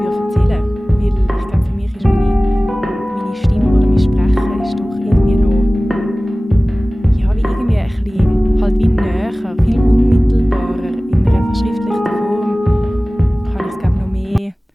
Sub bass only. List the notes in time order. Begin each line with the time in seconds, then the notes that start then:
0.36 G#1
0.89 G1
2.05 E1
3.44 G1
3.58 G#1
3.97 G#1
5.12 F1
6.52 G#1
7.04 G1
8.20 E1
9.59 G1
9.73 G#1
10.12 G#1